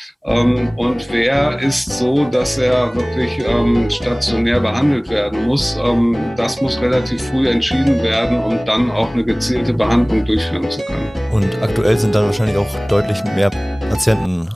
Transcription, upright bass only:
0.28 A1
0.81 F#1
1.35 B1
1.87 G1
2.41 A1
2.94 E2
3.47 G#1
4.00 C#2
4.53 F#2
5.06 C#2
5.58 A1
6.12 E1
6.65 D2
6.92 B1
7.18 C#2
7.44 D2
7.70 E2
8.24 B1
8.77 A1
9.02 F#1
9.29 G#1
9.55 A1
9.83 B1
10.34 E2
10.88 A1
11.15 C#2
11.41 B1
11.68 A1
11.94 G#1
12.46 C#2
12.99 F#2
13.52 C#2
14.06 A1

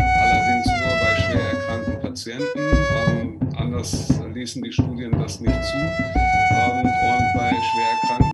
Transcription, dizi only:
Already playing: F#5
0.66 E5
1.36 C#5
2.38 B4
2.55 C#5
5.46 E5
6.14 F#5
6.83 F#5
7.51 A5
8.20 A5

